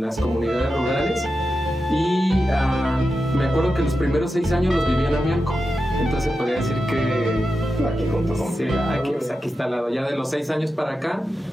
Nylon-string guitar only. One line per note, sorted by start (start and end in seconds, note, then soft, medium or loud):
0.16 0.58 A3 medium
0.16 0.59 C4 medium
0.16 0.59 F4 medium
0.16 0.57 C5 medium
0.59 0.85 C4 soft
0.59 0.85 F4 soft
0.59 0.84 C5 soft
0.85 1.40 D3 medium
0.85 1.39 A3 medium
0.85 1.41 C4 medium
0.85 1.39 F4 medium
0.85 1.39 C5 medium
1.39 1.65 C4 soft
1.39 1.65 F4 soft
1.39 1.64 C5 soft
1.66 1.93 D3 medium
1.66 1.93 A3 soft
1.66 1.93 C4 medium
1.66 1.92 F4 medium
1.66 1.90 C5 medium
1.92 2.30 C4 soft
1.92 2.31 F4 soft
1.92 2.30 C5 soft
2.30 2.72 G3 medium
2.30 2.72 C4 medium
2.30 2.72 E4 medium
2.30 2.71 B4 medium
2.72 2.99 G3 soft
2.72 2.99 C4 soft
2.72 2.98 E4 soft
2.72 2.97 B4 soft
2.99 3.53 C3 medium
2.99 3.81 E3 medium
2.99 3.53 G3 medium
2.99 3.54 C4 medium
2.99 3.53 E4 medium
2.99 3.51 B4 medium
3.52 3.79 G3 soft
3.52 3.79 C4 soft
3.52 3.79 E4 soft
3.52 3.78 B4 soft
3.79 4.07 C3 medium
3.79 4.06 E3 medium
3.79 4.06 G3 medium
3.79 4.06 C4 medium
3.79 4.05 E4 medium
3.79 4.04 B4 medium
4.05 4.43 G3 soft
4.05 4.43 C4 soft
4.05 4.44 E4 medium
4.05 4.44 B4 medium
4.43 4.85 A3 medium
4.43 4.85 C4 medium
4.43 4.85 E4 medium
4.43 4.84 A4 medium
4.85 5.11 C4 soft
4.85 5.10 E4 soft
4.85 5.10 A4 medium
5.11 5.65 F3 medium
5.11 5.92 A3 medium
5.11 5.66 C4 medium
5.11 5.65 E4 medium
5.11 5.64 A4 medium
5.64 5.91 C4 soft
5.64 5.91 E4 soft
5.64 5.90 A4 soft
5.91 6.19 F3 medium
5.91 6.19 A3 medium
5.91 6.18 C4 medium
5.91 6.18 E4 medium
5.91 6.16 A4 medium
6.18 6.56 C4 soft
6.18 6.57 E4 soft
6.18 6.56 A4 soft
6.56 6.97 G3 medium
6.56 6.98 C4 medium
6.56 6.98 E4 medium
6.56 6.96 A4 medium
6.98 7.25 G3 soft
6.98 7.24 C4 soft
6.98 7.24 E4 soft
6.98 7.24 A4 soft
7.25 7.79 A2 medium
7.25 8.05 E3 medium
7.25 7.80 G3 medium
7.25 7.79 C4 medium
7.25 7.78 E4 medium
7.25 7.76 A4 medium
7.78 8.04 G3 soft
7.78 8.03 C4 soft
7.78 8.03 E4 soft
7.78 8.02 A4 medium
8.03 8.31 A2 medium
8.03 8.31 E3 medium
8.03 8.31 G3 medium
8.03 8.31 C4 medium
8.03 8.30 E4 medium
8.03 8.29 A4 medium
8.30 8.69 G3 soft
8.30 8.69 C4 soft
8.30 8.69 E4 soft
8.30 8.69 A4 medium
8.68 8.90 C3 medium
8.68 8.91 E3 medium
8.68 8.91 G3 medium
8.68 8.91 C4 medium
8.68 8.92 E4 medium
8.68 8.92 B4 medium